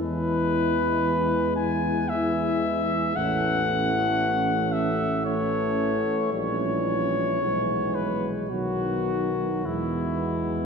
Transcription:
0.02 E2 E3 G#3 E4 B4
1.56 G#5
2.09 E3 G#3 E4 E5
3.16 A1 E3 A3 C#4 F#5
4.73 E5
5.25 E3 A3 C#4 C#5
6.32 A#1 E3 G3 C#4 C#5
7.41 B1 E3 G#3 B3
7.95 B4
8.50 B1 D#3 F#3 B3 F#4
9.65 E2 E3 G#3 B3 E4

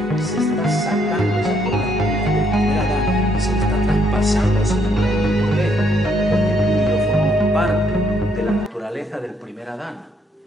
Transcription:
Already playing: G#1 G#3 F#4 B4
0.10 D#3
0.37 B3
0.64 G#1 D#3 F5 A#5
0.92 G#3
1.18 G#2
1.45 F#3 F#5
1.66 A#5
1.72 G#2 G#5
1.99 G#2 F5
2.26 D#3 F#5
2.53 G#3 G#5
2.81 G#2
3.07 F#3
3.35 G#2
3.62 G#2
3.89 D#3
4.16 G#3
4.43 G#2
4.70 F#3
4.97 G#2 B4
5.24 G#2
5.51 D#3 C#5
5.78 G#3
6.05 G#2 D#5
6.32 F#3
6.59 G#2
6.86 G#2
7.13 D#3
7.40 G#3
7.67 G#2
7.94 F#3
8.21 G#2
8.49 G#3

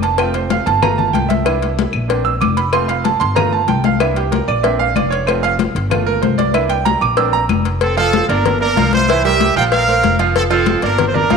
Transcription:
Already playing: F1 A#3 C4 D4
0.02 A5, cowbell, high conga
0.18 A3 C4 F4 G5, cowbell, high conga, claves
0.34 C5, cowbell, high conga
0.50 F5, cowbell, high conga
0.66 G1 A5, cowbell, high conga
0.82 A3 A#3 F4 A#5, cowbell, high conga, low conga, claves
0.98 A5, high conga, low conga
1.13 C2 G5, cowbell, high conga
1.29 E5, cowbell, high conga
1.45 A#3 D4 E4, cowbell, high conga, claves
1.62 cowbell, high conga
1.79 cowbell, high conga
1.93 A#1, claves
2.08 A#3 C4 D4, cowbell, high conga
2.25 E6, high conga
2.41 F1 D6, cowbell, high conga, claves
2.57 B5, cowbell, high conga
2.72 A3 C4 F4 C6, cowbell, high conga, claves
2.88 F5, cowbell, high conga
3.04 A5, cowbell, high conga
3.20 G1 C6, cowbell, high conga
3.35 A3 A#3 F4 A#5, cowbell, high conga, low conga, claves
3.53 A5, high conga
3.68 C2 G5, cowbell, high conga
3.84 F5, cowbell, high conga
4.00 A#3 D4 E4 E5, cowbell, high conga, claves
4.16 G4, cowbell, high conga
4.32 A#4, cowbell, high conga
4.48 A#1 D5, claves
4.63 A#3 C4 D4 E5, cowbell, high conga
4.79 F5, high conga
4.96 F1 D5, cowbell, high conga, claves
5.11 C#5, cowbell, high conga
5.26 A3 C4 F4 C5, cowbell, high conga, claves
5.43 F5, cowbell, high conga
5.59 cowbell, high conga
5.75 G1, cowbell, high conga
5.90 A3 A#3 F4, cowbell, high conga, low conga, claves
6.07 A#4, high conga
6.22 C2 C5, cowbell, high conga
6.38 D5, cowbell, high conga
6.53 A#3 D4 E4 E5, cowbell, high conga, claves
6.69 G5, cowbell, high conga
6.85 A#5, cowbell, high conga
7.01 A#1 D6, claves
7.17 A#3 C4 D4 E6, cowbell, high conga
7.33 A#5, high conga
7.49 F1, cowbell, high conga, claves
7.65 cowbell, high conga
7.81 C4 A4, cowbell, high conga
7.97 F3 C4 F4 A4 F5, cowbell, high conga
8.13 cowbell, high conga
8.29 G1 A#3 D4 A#4 D5, cowbell, high conga
8.45 cowbell, high conga, low conga
8.61 A#3 D4 A#4 D5, high conga
8.76 C2 F3 F4 F5, cowbell, high conga
8.93 E4 C5, cowbell, high conga
9.09 E3 E4 E5, cowbell, high conga
9.24 G3 G4 A#4 E5, cowbell, high conga
9.40 cowbell, high conga
9.56 A#1 F3 F4 A#4 F5 G5
9.72 A#4 F5, cowbell, high conga
9.88 A#3 A#4 C5, high conga
10.04 F1, cowbell, high conga
10.19 F3 F4 F5, cowbell, high conga
10.36 C4 A4, cowbell, high conga
10.50 F3 C4 F4 A4 F5, cowbell, high conga
10.66 cowbell, high conga
10.82 G1 A#3 D4 A#4 D5, cowbell, high conga
10.98 cowbell, high conga, low conga
11.07 C5
11.14 A#3 D4 A#4 D5, high conga, low conga
11.30 C2 F3 F4 F5, cowbell, high conga

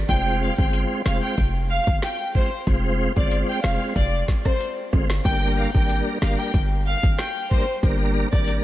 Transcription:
0.09 F1 G#3 C4 F4 C5 G5, kick, closed hi-hat, shaker
0.26 shaker
0.41 F5
0.58 G1 G#3 C4 F4 C5 G5, kick, shaker
0.73 closed hi-hat, shaker
0.91 shaker
1.05 F1 G#3 C4 F4 C5 F5, finger snap, snare, shaker
1.23 G5, shaker
1.38 F1, kick, closed hi-hat, shaker
1.55 shaker
1.70 F5
1.87 G1, kick, shaker
2.02 G5, finger snap, snare, closed hi-hat, shaker
2.20 shaker
2.34 G#3 C4 F4 C5, kick, shaker
2.52 shaker
2.67 F1 G#3 C4 F4 C5, kick, closed hi-hat, shaker
2.84 shaker
2.99 shaker
3.16 G1 G#3 C4 F4 C5 D5, kick, shaker
3.31 closed hi-hat, shaker
3.48 G5, shaker
3.64 F1 G#3 C4 F4 C5 F5, finger snap, snare
3.81 shaker
3.96 F1 D5, kick, closed hi-hat, shaker
4.13 shaker
4.28 kick, snare, shaker
4.45 C5, kick, cross-stick, high timbale, shaker
4.60 closed hi-hat, shaker
4.78 shaker
4.93 G1 G#3 C4 F4 C5, kick, high timbale, shaker
5.10 finger snap, snare, shaker
5.25 G1 G3 A#3 D4 A#4 G5, kick, closed hi-hat, shaker
5.42 shaker
5.57 F5
5.74 G#1 G3 A#3 D4 A#4 G5, kick, shaker
5.89 closed hi-hat, shaker
6.07 shaker
6.22 G1 G3 A#3 D4 A#4 F5, finger snap, snare, shaker
6.39 G5, shaker
6.54 G1, kick, closed hi-hat, shaker
6.71 shaker
6.86 F5
7.03 G#1, kick, shaker
7.19 G5, finger snap, snare, closed hi-hat, shaker
7.36 shaker
7.51 G3 A#3 D4 A#4 C5, kick, shaker
7.68 shaker
7.83 G1 G3 A#3 D4 A#4, kick, closed hi-hat, shaker
8.00 shaker
8.32 G#1 G3 A#3 D4 A#4 D5, kick, shaker
8.47 closed hi-hat, shaker

